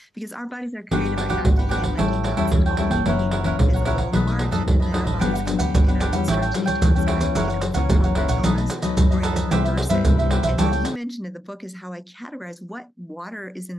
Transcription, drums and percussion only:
0.91 pandeiro, surdo
1.06 pandeiro
1.18 pandeiro
1.30 pandeiro, surdo
1.45 pandeiro, surdo
1.59 pandeiro
1.71 pandeiro, surdo
1.84 pandeiro, surdo
1.99 pandeiro, surdo
2.13 pandeiro
2.24 pandeiro
2.37 pandeiro, surdo
2.52 pandeiro, surdo
2.66 pandeiro
2.77 pandeiro
2.91 pandeiro, surdo
3.06 pandeiro, surdo
3.19 pandeiro
3.31 pandeiro
3.44 pandeiro, surdo
3.59 pandeiro, surdo
3.73 pandeiro
3.85 pandeiro, surdo
3.98 pandeiro, surdo
4.13 pandeiro, surdo
4.27 pandeiro
4.39 pandeiro
4.52 pandeiro, surdo
4.68 pandeiro, surdo
4.82 pandeiro
4.94 pandeiro
5.07 pandeiro, surdo
5.21 pandeiro, maracas, surdo
5.35 pandeiro, maracas
5.47 pandeiro, maracas
5.59 pandeiro, maracas, surdo
5.75 pandeiro, maracas, surdo
5.88 pandeiro, maracas
6.00 pandeiro, maracas
6.13 pandeiro, maracas, surdo
6.28 pandeiro, maracas, surdo
6.43 pandeiro, maracas
6.54 pandeiro, maracas
6.67 pandeiro, maracas, surdo
6.82 pandeiro, maracas, surdo
6.96 pandeiro, maracas
7.08 pandeiro
7.21 pandeiro, maracas, surdo
7.35 pandeiro, maracas, surdo
7.50 pandeiro, maracas
7.62 pandeiro, maracas
7.74 pandeiro, maracas, surdo
7.90 pandeiro, maracas, surdo
8.04 pandeiro, maracas
8.15 pandeiro, surdo
8.29 pandeiro, maracas, surdo
8.44 pandeiro, maracas, surdo
8.58 pandeiro, maracas
8.70 pandeiro, maracas
8.82 pandeiro, maracas, surdo
8.97 pandeiro, maracas, surdo
9.12 pandeiro, maracas
9.23 pandeiro, maracas
9.36 pandeiro, maracas, surdo
9.51 pandeiro, maracas, surdo
9.65 pandeiro, maracas
9.77 pandeiro
9.90 pandeiro, maracas, surdo
10.05 pandeiro, maracas, surdo
10.19 pandeiro, maracas
10.31 pandeiro
10.43 pandeiro, maracas, surdo
10.58 pandeiro, maracas, surdo
10.73 pandeiro, maracas
10.85 pandeiro, maracas

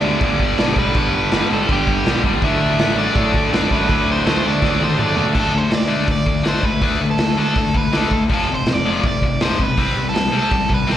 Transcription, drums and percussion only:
0.21 kick, crash
0.40 kick
0.58 snare, crash
0.76 kick
0.94 kick, crash
1.31 snare, crash
1.69 kick, crash
1.87 kick
2.06 snare, crash
2.24 kick
2.42 kick, crash
2.79 snare, crash
3.16 kick, crash
3.34 kick
3.53 snare, crash
3.71 kick
3.89 kick, crash
4.26 snare, crash
4.62 kick, snare
4.81 high tom
4.99 mid tom
5.17 floor tom
5.35 kick, crash
5.71 snare, open hi-hat
6.08 kick, open hi-hat
6.26 kick
6.45 snare, open hi-hat
6.63 kick
6.82 kick, open hi-hat
7.18 snare, open hi-hat
7.56 kick, open hi-hat
7.75 kick
7.92 snare, open hi-hat
8.11 kick
8.29 kick, open hi-hat
8.66 snare, open hi-hat
9.03 kick, open hi-hat
9.22 kick
9.40 snare, open hi-hat
9.59 kick
9.78 kick, open hi-hat
10.15 snare, open hi-hat
10.51 kick, open hi-hat
10.70 kick
10.89 snare

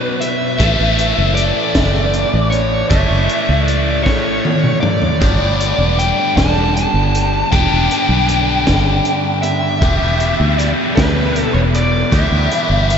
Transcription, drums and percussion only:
0.21 closed hi-hat
0.60 kick, closed hi-hat
0.99 closed hi-hat
1.37 closed hi-hat
1.75 kick, snare, closed hi-hat
2.14 closed hi-hat
2.52 closed hi-hat
2.90 kick, closed hi-hat
3.29 closed hi-hat
3.68 closed hi-hat
4.06 kick, snare
4.45 high tom
4.64 mid tom
4.83 mid tom
5.02 floor tom
5.22 kick, closed hi-hat
5.61 closed hi-hat
5.99 closed hi-hat
6.37 kick, snare, closed hi-hat
6.77 closed hi-hat
7.15 closed hi-hat
7.53 kick, closed hi-hat
7.91 closed hi-hat
8.29 closed hi-hat
8.67 kick, snare, closed hi-hat
9.05 closed hi-hat
9.43 closed hi-hat
9.82 kick, closed hi-hat
10.20 closed hi-hat
10.59 closed hi-hat
10.97 kick, snare, closed hi-hat
11.36 closed hi-hat
11.75 closed hi-hat
12.12 kick, closed hi-hat
12.52 closed hi-hat
12.90 closed hi-hat

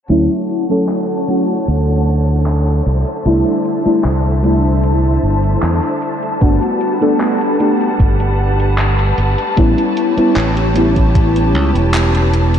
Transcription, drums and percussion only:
0.10 closed hi-hat
0.30 closed hi-hat
0.49 closed hi-hat
0.70 closed hi-hat
0.89 clap, closed hi-hat
1.09 closed hi-hat
1.28 closed hi-hat
1.49 closed hi-hat
1.68 closed hi-hat
1.88 closed hi-hat
2.28 closed hi-hat
2.46 clap, closed hi-hat
2.67 closed hi-hat
2.86 closed hi-hat
3.07 closed hi-hat
3.26 closed hi-hat
3.46 closed hi-hat
3.65 closed hi-hat
3.86 closed hi-hat
4.04 clap, closed hi-hat
4.25 closed hi-hat
4.44 closed hi-hat
4.65 closed hi-hat
4.84 closed hi-hat
5.04 closed hi-hat
5.44 closed hi-hat
5.63 clap, closed hi-hat
5.83 closed hi-hat
6.02 closed hi-hat
6.23 closed hi-hat
6.41 kick, closed hi-hat
6.62 closed hi-hat
6.81 closed hi-hat
7.02 closed hi-hat
7.20 clap, closed hi-hat
7.41 closed hi-hat
7.60 closed hi-hat
7.81 closed hi-hat
8.00 kick, closed hi-hat
8.20 closed hi-hat
8.60 closed hi-hat
8.78 clap, closed hi-hat
8.99 closed hi-hat
9.18 closed hi-hat
9.38 closed hi-hat
9.57 kick, closed hi-hat
9.78 closed hi-hat
9.97 closed hi-hat
10.18 closed hi-hat
10.36 clap, closed hi-hat
10.57 closed hi-hat
10.76 closed hi-hat
10.96 kick, closed hi-hat
11.15 kick, closed hi-hat
11.36 closed hi-hat
11.76 closed hi-hat
11.94 clap, closed hi-hat
12.15 closed hi-hat
12.34 closed hi-hat
12.54 closed hi-hat

